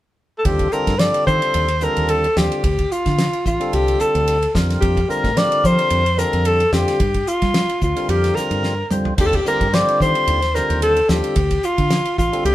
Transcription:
0.38 alto saxophone A4
0.45 fingered electric bass D#2, tonewheel organ D3 G3 C4 F4 A4, alto saxophone G4, kick, ride
0.59 kick, ride
0.72 tonewheel organ D3 G3 C4 F4 A4, alto saxophone A#4, hi-hat pedal
0.87 fingered electric bass G2, kick, snare, ride
0.99 tonewheel organ D3 G3 C4 F4 A4, alto saxophone D5, snare, ride
1.14 ride
1.27 fingered electric bass D#3, alto saxophone C5, kick, hi-hat pedal
1.42 ride
1.54 fingered electric bass D#2, ride
1.68 ride
1.81 tonewheel organ D3 G3 C4 F4 A4, alto saxophone A#4, hi-hat pedal
1.96 fingered electric bass D#2, ride
2.09 alto saxophone A4, ride
2.24 ride
2.36 fingered electric bass D#2, tonewheel organ D3 G3 C4 F4 G4, alto saxophone G4, snare, hi-hat pedal
2.52 ride
2.64 fingered electric bass D2, kick, ride
2.79 kick, ride
2.92 alto saxophone F4, hi-hat pedal
3.06 fingered electric bass D3, kick, snare, ride
3.18 snare, ride
3.33 ride
3.46 fingered electric bass A1, alto saxophone F4, kick, hi-hat pedal
3.60 tonewheel organ D3 G3 C4 F4 A4, ride
3.73 fingered electric bass C2, alto saxophone G4, ride
3.88 ride
4.00 alto saxophone A4, muted fingered electric bass stroke, hi-hat pedal
4.15 fingered electric bass D2, ride
4.28 ride
4.42 ride
4.54 fingered electric bass F2, tonewheel organ D3 G3 C4 F4 A#4, kick, snare, hi-hat pedal
4.70 snare, ride
4.80 fingered electric bass F2, alto saxophone G4, kick, ride
4.97 kick, ride
5.08 tonewheel organ D3 G3 C4 F4 A#4, alto saxophone A#4, hi-hat pedal
5.24 fingered electric bass A2, kick, snare, ride
5.36 tonewheel organ D3 G3 C4 F4 A#4, alto saxophone D5, snare, ride
5.52 ride
5.64 fingered electric bass F3, alto saxophone C5, kick, hi-hat pedal
5.79 ride
5.90 fingered electric bass F2, ride
6.06 ride
6.17 tonewheel organ D3 G3 C4 F4 A4, alto saxophone A#4, snare, hi-hat pedal
6.33 fingered electric bass F2, ride
6.45 alto saxophone A4, ride
6.60 ride
6.72 fingered electric bass F2, tonewheel organ D3 G3 C4 F4 G4, alto saxophone G4, snare, hi-hat pedal
6.88 snare, ride
7.00 fingered electric bass G2, kick, ride
7.14 kick, ride
7.27 alto saxophone F4, hi-hat pedal
7.42 fingered electric bass G3, kick, snare, ride
7.54 snare, ride
7.69 ride
7.81 fingered electric bass D2, alto saxophone F4, kick, hi-hat pedal
7.96 tonewheel organ D3 G3 C4 F4 A#4, ride
8.09 fingered electric bass F2, alto saxophone G4, ride
8.24 snare, ride
8.35 alto saxophone A#4, muted fingered electric bass stroke, snare, hi-hat pedal
8.51 fingered electric bass G2, ride
8.63 snare
8.91 tonewheel organ D3 G3 C4 F4 C5, fingered electric bass G3, hi-hat pedal, mid tom
9.05 floor tom
9.17 fingered electric bass D#2, tonewheel organ D3 G3 C4 F4 A4, alto saxophone G4, kick, crash, ride
9.26 alto saxophone A4
9.33 alto saxophone G4, kick, ride
9.45 tonewheel organ D3 G3 C4 F4 G4, alto saxophone A#4, hi-hat pedal
9.61 fingered electric bass G2, kick, ride
9.73 tonewheel organ D3 G3 C4 F4 C5, alto saxophone D5, snare, ride
9.88 ride
10.00 fingered electric bass D#3, alto saxophone C5, kick, hi-hat pedal
10.15 ride
10.27 fingered electric bass D#2, ride
10.42 snare, ride
10.55 tonewheel organ D3 G3 C4 F4 C5, alto saxophone A#4, snare, hi-hat pedal
10.70 fingered electric bass D#2, ride
10.82 alto saxophone A4, ride
10.96 ride
11.08 fingered electric bass D#2, tonewheel organ D3 G3 C4 F4 A4, alto saxophone G4, snare, hi-hat pedal
11.24 ride
11.36 fingered electric bass D2, kick, ride
11.51 kick, ride
11.63 alto saxophone F4, hi-hat pedal
11.78 fingered electric bass D3, kick, ride
11.90 snare, ride
12.05 ride
12.18 fingered electric bass A1, alto saxophone F4, kick, hi-hat pedal
12.32 tonewheel organ D3 G3 C4 F4 A4, ride
12.45 fingered electric bass C2, alto saxophone G4, ride

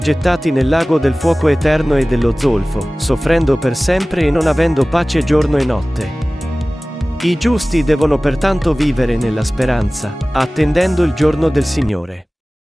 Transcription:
Already playing: synth keys C#3 B3 D#4 F#4 C#5, nylon-string guitar C#3 B3 F#4, ambient pad B4 D#5 G#5 C#6, synth pluck D#5 F#5
0.01 sub bass F2, nylon-string guitar D#4, closed hi-hat
0.21 kick
0.42 closed hi-hat
0.61 sub bass F2, kick
0.81 nylon-string guitar F#4, synth keys C#5 F5, clap, closed hi-hat
1.02 sub bass D#2, synth keys D#5 F#5
1.21 sub bass E2, synth keys C#5 G#5, open hi-hat
1.41 synth keys B4, cross-stick
1.60 sub bass D#1, synth keys D#3 D#4 F4 F#4 G#4, nylon-string guitar D#3, ambient pad G#4 F5 G#5 C#6, kick, closed hi-hat
1.65 synth keys C#5
2.01 nylon-string guitar C#4, closed hi-hat
2.22 kick, cross-stick
2.42 clap, closed hi-hat
2.81 sub bass F1, nylon-string guitar G#3, closed hi-hat
3.02 sub bass F1, kick
3.21 sub bass F#1, nylon-string guitar C#4, closed hi-hat
3.41 kick
3.62 synth pluck C#5, closed hi-hat
3.81 sub bass F#1, kick
4.01 nylon-string guitar F#4, clap, closed hi-hat
4.21 sub bass F1, synth keys F5, kick
4.41 sub bass C2, synth keys G#5, open hi-hat
4.62 synth keys A#5
4.80 sub bass B1, synth keys B2 F#3 D#4 A#4, nylon-string guitar B2, ambient pad A#3 D#5 A#5 C#6, kick, closed hi-hat
4.85 synth keys C#5
5.21 nylon-string guitar G#3, synth pluck D#5, closed hi-hat
5.41 nylon-string guitar A#3, kick, cross-stick
5.61 clap, closed hi-hat
6.01 sub bass C#2, nylon-string guitar D#3, synth pluck C#5, closed hi-hat
6.22 sub bass C#2, kick
6.41 sub bass D#2, nylon-string guitar A#3, closed hi-hat
6.61 kick
6.82 closed hi-hat
7.01 sub bass D#2, kick
7.21 nylon-string guitar C#4, clap, closed hi-hat
7.41 sub bass C#2
7.61 sub bass E1, open hi-hat
8.00 sub bass D#1, synth keys C#3 D#4 F4 F#4 G#4, ambient pad G#4 F5 G#5, kick, closed hi-hat
8.05 synth keys B4
8.11 synth keys C#5
8.41 nylon-string guitar C#4, closed hi-hat
8.62 kick, cross-stick
8.82 clap, closed hi-hat
9.21 sub bass F1, nylon-string guitar G#3, closed hi-hat
9.42 sub bass F1, kick
9.61 sub bass F#1, nylon-string guitar C#4, synth pluck A#4, closed hi-hat
9.81 kick
10.02 closed hi-hat
10.21 sub bass F#1, synth keys D#5, kick
10.41 nylon-string guitar F#4, synth keys F#5, clap, closed hi-hat
10.61 sub bass F1, synth keys G#5, kick
10.81 sub bass D2, synth pluck D#5, synth keys F5, open hi-hat
11.03 synth keys D#5
11.20 sub bass C#2, synth keys C#3 B3 D#4 F#4, nylon-string guitar C#3, ambient pad B4 D#5 F#5, kick, closed hi-hat
11.24 synth keys C#5
11.62 nylon-string guitar D#4, closed hi-hat
11.82 kick, cross-stick

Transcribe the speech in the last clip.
gettati nel lago del fuoco eterno e dello zolfo, soffrendo per sempre e non avendo pace giorno e notte. I giusti devono pertanto vivere nella speranza, attendendo il giorno del Signore.